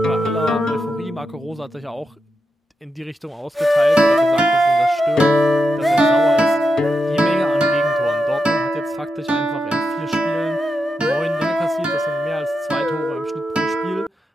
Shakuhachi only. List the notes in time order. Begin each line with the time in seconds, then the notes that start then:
Already playing: A4
3.56 D5
4.18 E5
4.37 F5
4.99 E5
5.19 D5
5.81 F5
6.00 E5
6.60 E5
6.82 D5
10.15 D5
11.01 D5
11.45 E5
11.88 D5
12.74 A#4
13.15 A4